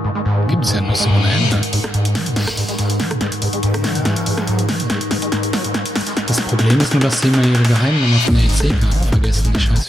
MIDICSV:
0, 0, Header, 1, 7, 480
1, 0, Start_track
1, 0, Tempo, 422535
1, 1726, Time_signature, 4, 2, 24, 8
1, 11176, End_track
2, 0, Start_track
2, 0, Title_t, "Synth drone"
2, 0, Program_c, 0, 95
2, 0, Note_on_c, 0, 44, 81
2, 0, Note_on_c, 0, 51, 80
2, 1711, Note_off_c, 0, 44, 0
2, 1711, Note_off_c, 0, 51, 0
2, 1725, Note_on_c, 0, 44, 81
2, 1725, Note_on_c, 0, 51, 81
2, 8925, Note_off_c, 0, 44, 0
2, 8925, Note_off_c, 0, 51, 0
2, 11176, End_track
3, 0, Start_track
3, 0, Title_t, "Acid bass"
3, 0, Program_c, 1, 38
3, 46, Note_on_c, 1, 44, 75
3, 116, Note_off_c, 1, 44, 0
3, 173, Note_on_c, 1, 56, 74
3, 235, Note_off_c, 1, 56, 0
3, 286, Note_on_c, 1, 44, 98
3, 526, Note_on_c, 1, 54, 100
3, 543, Note_off_c, 1, 44, 0
3, 652, Note_on_c, 1, 44, 76
3, 669, Note_off_c, 1, 54, 0
3, 746, Note_off_c, 1, 44, 0
3, 765, Note_on_c, 1, 44, 80
3, 870, Note_off_c, 1, 44, 0
3, 1004, Note_on_c, 1, 44, 78
3, 1075, Note_off_c, 1, 44, 0
3, 1132, Note_on_c, 1, 56, 75
3, 1194, Note_off_c, 1, 56, 0
3, 1244, Note_on_c, 1, 44, 99
3, 1484, Note_on_c, 1, 54, 93
3, 1501, Note_off_c, 1, 44, 0
3, 1613, Note_on_c, 1, 44, 77
3, 1630, Note_off_c, 1, 54, 0
3, 1706, Note_off_c, 1, 44, 0
3, 1724, Note_on_c, 1, 44, 81
3, 1830, Note_off_c, 1, 44, 0
3, 1964, Note_on_c, 1, 44, 75
3, 2035, Note_off_c, 1, 44, 0
3, 2093, Note_on_c, 1, 56, 73
3, 2155, Note_off_c, 1, 56, 0
3, 2203, Note_on_c, 1, 44, 97
3, 2444, Note_on_c, 1, 54, 104
3, 2461, Note_off_c, 1, 44, 0
3, 2570, Note_on_c, 1, 44, 77
3, 2587, Note_off_c, 1, 54, 0
3, 2665, Note_off_c, 1, 44, 0
3, 2683, Note_on_c, 1, 44, 80
3, 2789, Note_off_c, 1, 44, 0
3, 2924, Note_on_c, 1, 44, 75
3, 2995, Note_off_c, 1, 44, 0
3, 3051, Note_on_c, 1, 56, 77
3, 3114, Note_off_c, 1, 56, 0
3, 3164, Note_on_c, 1, 44, 94
3, 3403, Note_on_c, 1, 54, 101
3, 3420, Note_off_c, 1, 44, 0
3, 3530, Note_on_c, 1, 44, 73
3, 3547, Note_off_c, 1, 54, 0
3, 3624, Note_off_c, 1, 44, 0
3, 3643, Note_on_c, 1, 44, 81
3, 3749, Note_off_c, 1, 44, 0
3, 3883, Note_on_c, 1, 44, 77
3, 3954, Note_off_c, 1, 44, 0
3, 4012, Note_on_c, 1, 56, 75
3, 4074, Note_off_c, 1, 56, 0
3, 4124, Note_on_c, 1, 44, 93
3, 4364, Note_on_c, 1, 54, 105
3, 4381, Note_off_c, 1, 44, 0
3, 4492, Note_on_c, 1, 44, 76
3, 4509, Note_off_c, 1, 54, 0
3, 4585, Note_off_c, 1, 44, 0
3, 4605, Note_on_c, 1, 44, 86
3, 4710, Note_off_c, 1, 44, 0
3, 4845, Note_on_c, 1, 44, 81
3, 4915, Note_off_c, 1, 44, 0
3, 4974, Note_on_c, 1, 56, 74
3, 5035, Note_off_c, 1, 56, 0
3, 5087, Note_on_c, 1, 44, 94
3, 5325, Note_on_c, 1, 54, 99
3, 5342, Note_off_c, 1, 44, 0
3, 5454, Note_on_c, 1, 44, 76
3, 5471, Note_off_c, 1, 54, 0
3, 5546, Note_off_c, 1, 44, 0
3, 5567, Note_on_c, 1, 44, 77
3, 5671, Note_off_c, 1, 44, 0
3, 5805, Note_on_c, 1, 44, 67
3, 5875, Note_off_c, 1, 44, 0
3, 5933, Note_on_c, 1, 56, 69
3, 5995, Note_off_c, 1, 56, 0
3, 6046, Note_on_c, 1, 44, 92
3, 6279, Note_off_c, 1, 44, 0
3, 6286, Note_on_c, 1, 54, 98
3, 6406, Note_off_c, 1, 54, 0
3, 6413, Note_on_c, 1, 44, 71
3, 6506, Note_off_c, 1, 44, 0
3, 6525, Note_on_c, 1, 44, 78
3, 6630, Note_off_c, 1, 44, 0
3, 6766, Note_on_c, 1, 44, 76
3, 6836, Note_off_c, 1, 44, 0
3, 6893, Note_on_c, 1, 56, 73
3, 6955, Note_off_c, 1, 56, 0
3, 7007, Note_on_c, 1, 44, 92
3, 7239, Note_off_c, 1, 44, 0
3, 7246, Note_on_c, 1, 54, 94
3, 7367, Note_off_c, 1, 54, 0
3, 7374, Note_on_c, 1, 44, 74
3, 7466, Note_off_c, 1, 44, 0
3, 7487, Note_on_c, 1, 44, 84
3, 7591, Note_off_c, 1, 44, 0
3, 7725, Note_on_c, 1, 44, 78
3, 7795, Note_off_c, 1, 44, 0
3, 7853, Note_on_c, 1, 56, 72
3, 7915, Note_off_c, 1, 56, 0
3, 7966, Note_on_c, 1, 44, 82
3, 8070, Note_off_c, 1, 44, 0
3, 8205, Note_on_c, 1, 44, 76
3, 8275, Note_off_c, 1, 44, 0
3, 8332, Note_on_c, 1, 56, 80
3, 8394, Note_off_c, 1, 56, 0
3, 8444, Note_on_c, 1, 44, 86
3, 8550, Note_off_c, 1, 44, 0
3, 8686, Note_on_c, 1, 44, 84
3, 8790, Note_off_c, 1, 44, 0
3, 9405, Note_on_c, 1, 44, 82
3, 9510, Note_off_c, 1, 44, 0
3, 9644, Note_on_c, 1, 44, 74
3, 9715, Note_off_c, 1, 44, 0
3, 9772, Note_on_c, 1, 56, 75
3, 9834, Note_off_c, 1, 56, 0
3, 9885, Note_on_c, 1, 44, 101
3, 10125, Note_on_c, 1, 54, 105
3, 10142, Note_off_c, 1, 44, 0
3, 10252, Note_on_c, 1, 44, 77
3, 10269, Note_off_c, 1, 54, 0
3, 10346, Note_off_c, 1, 44, 0
3, 10365, Note_on_c, 1, 44, 79
3, 10470, Note_off_c, 1, 44, 0
3, 10606, Note_on_c, 1, 44, 83
3, 10676, Note_off_c, 1, 44, 0
3, 10733, Note_on_c, 1, 56, 77
3, 10795, Note_off_c, 1, 56, 0
3, 10847, Note_on_c, 1, 44, 92
3, 11086, Note_on_c, 1, 54, 100
3, 11103, Note_off_c, 1, 44, 0
3, 11176, Note_off_c, 1, 54, 0
3, 11176, End_track
4, 0, Start_track
4, 0, Title_t, "Sub bass"
4, 0, Program_c, 2, 38
4, 9644, Note_on_c, 2, 32, 106
4, 9764, Note_off_c, 2, 32, 0
4, 9771, Note_on_c, 2, 32, 84
4, 9883, Note_off_c, 2, 32, 0
4, 10123, Note_on_c, 2, 32, 95
4, 10244, Note_off_c, 2, 32, 0
4, 10251, Note_on_c, 2, 32, 83
4, 10362, Note_off_c, 2, 32, 0
4, 10604, Note_on_c, 2, 32, 100
4, 10724, Note_off_c, 2, 32, 0
4, 10730, Note_on_c, 2, 32, 84
4, 10842, Note_off_c, 2, 32, 0
4, 11083, Note_on_c, 2, 32, 104
4, 11176, Note_off_c, 2, 32, 0
4, 11176, End_track
5, 0, Start_track
5, 0, Title_t, "Reverse cymbal"
5, 0, Program_c, 3, 119
5, 765, Note_on_c, 3, 60, 79
5, 1725, Note_off_c, 3, 60, 0
5, 8444, Note_on_c, 3, 60, 81
5, 9405, Note_off_c, 3, 60, 0
5, 11176, End_track
6, 0, Start_track
6, 0, Title_t, "Riser"
6, 0, Program_c, 4, 103
6, 1724, Note_on_c, 4, 60, 79
6, 9405, Note_off_c, 4, 60, 0
6, 11176, End_track
7, 0, Start_track
7, 0, Title_t, "Drums"
7, 1723, Note_on_c, 9, 38, 46
7, 1723, Note_on_c, 9, 42, 66
7, 1837, Note_off_c, 9, 38, 0
7, 1837, Note_off_c, 9, 42, 0
7, 1851, Note_on_c, 9, 42, 67
7, 1964, Note_on_c, 9, 46, 100
7, 1965, Note_off_c, 9, 42, 0
7, 2077, Note_off_c, 9, 46, 0
7, 2091, Note_on_c, 9, 37, 89
7, 2091, Note_on_c, 9, 38, 41
7, 2091, Note_on_c, 9, 42, 65
7, 2204, Note_off_c, 9, 37, 0
7, 2204, Note_off_c, 9, 38, 0
7, 2204, Note_off_c, 9, 42, 0
7, 2204, Note_on_c, 9, 42, 66
7, 2317, Note_off_c, 9, 42, 0
7, 2331, Note_on_c, 9, 42, 70
7, 2444, Note_on_c, 9, 38, 51
7, 2444, Note_on_c, 9, 46, 110
7, 2445, Note_off_c, 9, 42, 0
7, 2558, Note_off_c, 9, 38, 0
7, 2558, Note_off_c, 9, 46, 0
7, 2571, Note_on_c, 9, 42, 65
7, 2684, Note_off_c, 9, 42, 0
7, 2684, Note_on_c, 9, 38, 53
7, 2684, Note_on_c, 9, 42, 74
7, 2797, Note_off_c, 9, 38, 0
7, 2797, Note_off_c, 9, 42, 0
7, 2811, Note_on_c, 9, 37, 93
7, 2811, Note_on_c, 9, 42, 71
7, 2924, Note_on_c, 9, 46, 109
7, 2925, Note_off_c, 9, 37, 0
7, 2925, Note_off_c, 9, 42, 0
7, 3038, Note_off_c, 9, 46, 0
7, 3051, Note_on_c, 9, 42, 63
7, 3164, Note_off_c, 9, 42, 0
7, 3164, Note_on_c, 9, 42, 70
7, 3278, Note_off_c, 9, 42, 0
7, 3291, Note_on_c, 9, 42, 71
7, 3404, Note_on_c, 9, 38, 61
7, 3404, Note_on_c, 9, 46, 108
7, 3405, Note_off_c, 9, 42, 0
7, 3518, Note_off_c, 9, 38, 0
7, 3518, Note_off_c, 9, 46, 0
7, 3532, Note_on_c, 9, 37, 88
7, 3532, Note_on_c, 9, 42, 66
7, 3644, Note_off_c, 9, 42, 0
7, 3644, Note_on_c, 9, 38, 56
7, 3644, Note_on_c, 9, 42, 65
7, 3645, Note_off_c, 9, 37, 0
7, 3758, Note_off_c, 9, 38, 0
7, 3758, Note_off_c, 9, 42, 0
7, 3771, Note_on_c, 9, 42, 71
7, 3883, Note_on_c, 9, 46, 116
7, 3885, Note_off_c, 9, 42, 0
7, 3997, Note_off_c, 9, 46, 0
7, 4010, Note_on_c, 9, 42, 68
7, 4123, Note_off_c, 9, 42, 0
7, 4123, Note_on_c, 9, 42, 67
7, 4237, Note_off_c, 9, 42, 0
7, 4251, Note_on_c, 9, 37, 86
7, 4251, Note_on_c, 9, 42, 69
7, 4362, Note_on_c, 9, 38, 64
7, 4362, Note_on_c, 9, 46, 110
7, 4364, Note_off_c, 9, 37, 0
7, 4364, Note_off_c, 9, 42, 0
7, 4476, Note_off_c, 9, 38, 0
7, 4476, Note_off_c, 9, 46, 0
7, 4491, Note_on_c, 9, 42, 70
7, 4603, Note_off_c, 9, 42, 0
7, 4603, Note_on_c, 9, 38, 67
7, 4603, Note_on_c, 9, 42, 74
7, 4717, Note_off_c, 9, 38, 0
7, 4717, Note_off_c, 9, 42, 0
7, 4730, Note_on_c, 9, 42, 69
7, 4843, Note_on_c, 9, 46, 109
7, 4844, Note_off_c, 9, 42, 0
7, 4956, Note_off_c, 9, 46, 0
7, 4970, Note_on_c, 9, 37, 87
7, 4970, Note_on_c, 9, 38, 62
7, 4970, Note_on_c, 9, 42, 66
7, 5083, Note_off_c, 9, 42, 0
7, 5083, Note_on_c, 9, 42, 66
7, 5084, Note_off_c, 9, 37, 0
7, 5084, Note_off_c, 9, 38, 0
7, 5197, Note_off_c, 9, 42, 0
7, 5210, Note_on_c, 9, 42, 70
7, 5324, Note_off_c, 9, 42, 0
7, 5324, Note_on_c, 9, 38, 72
7, 5324, Note_on_c, 9, 46, 108
7, 5437, Note_off_c, 9, 38, 0
7, 5437, Note_off_c, 9, 46, 0
7, 5451, Note_on_c, 9, 42, 68
7, 5564, Note_off_c, 9, 42, 0
7, 5564, Note_on_c, 9, 38, 68
7, 5564, Note_on_c, 9, 42, 67
7, 5677, Note_off_c, 9, 38, 0
7, 5677, Note_off_c, 9, 42, 0
7, 5691, Note_on_c, 9, 42, 66
7, 5803, Note_on_c, 9, 38, 78
7, 5803, Note_on_c, 9, 46, 110
7, 5805, Note_off_c, 9, 42, 0
7, 5917, Note_off_c, 9, 38, 0
7, 5917, Note_off_c, 9, 46, 0
7, 5932, Note_on_c, 9, 42, 67
7, 6044, Note_off_c, 9, 42, 0
7, 6044, Note_on_c, 9, 38, 76
7, 6044, Note_on_c, 9, 42, 69
7, 6157, Note_off_c, 9, 38, 0
7, 6157, Note_off_c, 9, 42, 0
7, 6172, Note_on_c, 9, 42, 67
7, 6285, Note_off_c, 9, 42, 0
7, 6285, Note_on_c, 9, 38, 83
7, 6285, Note_on_c, 9, 46, 114
7, 6399, Note_off_c, 9, 38, 0
7, 6399, Note_off_c, 9, 46, 0
7, 6412, Note_on_c, 9, 42, 64
7, 6525, Note_off_c, 9, 42, 0
7, 6525, Note_on_c, 9, 38, 88
7, 6525, Note_on_c, 9, 42, 70
7, 6638, Note_off_c, 9, 38, 0
7, 6638, Note_off_c, 9, 42, 0
7, 6652, Note_on_c, 9, 42, 67
7, 6765, Note_off_c, 9, 42, 0
7, 6765, Note_on_c, 9, 38, 83
7, 6765, Note_on_c, 9, 46, 112
7, 6879, Note_off_c, 9, 38, 0
7, 6879, Note_off_c, 9, 46, 0
7, 6891, Note_on_c, 9, 42, 66
7, 7005, Note_off_c, 9, 42, 0
7, 7005, Note_on_c, 9, 38, 88
7, 7005, Note_on_c, 9, 42, 72
7, 7119, Note_off_c, 9, 38, 0
7, 7119, Note_off_c, 9, 42, 0
7, 7132, Note_on_c, 9, 42, 67
7, 7245, Note_on_c, 9, 38, 94
7, 7245, Note_on_c, 9, 46, 118
7, 7246, Note_off_c, 9, 42, 0
7, 7359, Note_off_c, 9, 38, 0
7, 7359, Note_off_c, 9, 46, 0
7, 7372, Note_on_c, 9, 42, 69
7, 7485, Note_off_c, 9, 42, 0
7, 7485, Note_on_c, 9, 38, 87
7, 7485, Note_on_c, 9, 42, 64
7, 7599, Note_off_c, 9, 38, 0
7, 7599, Note_off_c, 9, 42, 0
7, 7612, Note_on_c, 9, 38, 83
7, 7612, Note_on_c, 9, 42, 67
7, 7726, Note_off_c, 9, 38, 0
7, 7726, Note_off_c, 9, 42, 0
7, 7726, Note_on_c, 9, 38, 100
7, 7726, Note_on_c, 9, 46, 115
7, 7839, Note_off_c, 9, 38, 0
7, 7839, Note_off_c, 9, 46, 0
7, 7853, Note_on_c, 9, 38, 85
7, 7853, Note_on_c, 9, 42, 63
7, 7966, Note_off_c, 9, 38, 0
7, 7966, Note_off_c, 9, 42, 0
7, 7966, Note_on_c, 9, 38, 100
7, 7966, Note_on_c, 9, 42, 67
7, 8080, Note_off_c, 9, 38, 0
7, 8080, Note_off_c, 9, 42, 0
7, 8093, Note_on_c, 9, 38, 86
7, 8093, Note_on_c, 9, 42, 66
7, 8207, Note_off_c, 9, 38, 0
7, 8207, Note_off_c, 9, 42, 0
7, 8207, Note_on_c, 9, 38, 103
7, 8207, Note_on_c, 9, 46, 110
7, 8320, Note_off_c, 9, 38, 0
7, 8320, Note_off_c, 9, 46, 0
7, 8333, Note_on_c, 9, 38, 86
7, 8333, Note_on_c, 9, 42, 65
7, 8446, Note_off_c, 9, 38, 0
7, 8446, Note_off_c, 9, 42, 0
7, 8446, Note_on_c, 9, 38, 112
7, 8446, Note_on_c, 9, 42, 68
7, 8559, Note_off_c, 9, 38, 0
7, 8559, Note_off_c, 9, 42, 0
7, 8573, Note_on_c, 9, 38, 92
7, 8573, Note_on_c, 9, 42, 67
7, 8686, Note_off_c, 9, 38, 0
7, 8686, Note_on_c, 9, 38, 109
7, 8686, Note_on_c, 9, 46, 113
7, 8687, Note_off_c, 9, 42, 0
7, 8799, Note_off_c, 9, 38, 0
7, 8799, Note_off_c, 9, 46, 0
7, 8813, Note_on_c, 9, 38, 93
7, 8813, Note_on_c, 9, 42, 62
7, 8927, Note_off_c, 9, 38, 0
7, 8927, Note_off_c, 9, 42, 0
7, 9404, Note_on_c, 9, 36, 127
7, 9405, Note_on_c, 9, 42, 66
7, 9405, Note_on_c, 9, 49, 104
7, 9518, Note_off_c, 9, 36, 0
7, 9519, Note_off_c, 9, 42, 0
7, 9519, Note_off_c, 9, 49, 0
7, 9533, Note_on_c, 9, 42, 68
7, 9646, Note_on_c, 9, 46, 107
7, 9647, Note_off_c, 9, 42, 0
7, 9759, Note_off_c, 9, 46, 0
7, 9772, Note_on_c, 9, 37, 93
7, 9772, Note_on_c, 9, 42, 64
7, 9884, Note_off_c, 9, 42, 0
7, 9884, Note_on_c, 9, 36, 114
7, 9884, Note_on_c, 9, 38, 127
7, 9884, Note_on_c, 9, 42, 69
7, 9886, Note_off_c, 9, 37, 0
7, 9998, Note_off_c, 9, 36, 0
7, 9998, Note_off_c, 9, 38, 0
7, 9998, Note_off_c, 9, 42, 0
7, 10013, Note_on_c, 9, 42, 72
7, 10126, Note_off_c, 9, 42, 0
7, 10126, Note_on_c, 9, 46, 104
7, 10240, Note_off_c, 9, 46, 0
7, 10253, Note_on_c, 9, 42, 68
7, 10364, Note_on_c, 9, 36, 123
7, 10367, Note_off_c, 9, 42, 0
7, 10367, Note_on_c, 9, 42, 75
7, 10478, Note_off_c, 9, 36, 0
7, 10480, Note_off_c, 9, 42, 0
7, 10494, Note_on_c, 9, 37, 100
7, 10494, Note_on_c, 9, 42, 74
7, 10606, Note_on_c, 9, 46, 106
7, 10608, Note_off_c, 9, 37, 0
7, 10608, Note_off_c, 9, 42, 0
7, 10720, Note_off_c, 9, 46, 0
7, 10733, Note_on_c, 9, 42, 67
7, 10844, Note_on_c, 9, 36, 123
7, 10845, Note_off_c, 9, 42, 0
7, 10845, Note_on_c, 9, 38, 126
7, 10845, Note_on_c, 9, 42, 69
7, 10958, Note_off_c, 9, 36, 0
7, 10959, Note_off_c, 9, 38, 0
7, 10959, Note_off_c, 9, 42, 0
7, 10973, Note_on_c, 9, 42, 70
7, 11086, Note_on_c, 9, 46, 110
7, 11087, Note_off_c, 9, 42, 0
7, 11176, Note_off_c, 9, 46, 0
7, 11176, End_track
0, 0, End_of_file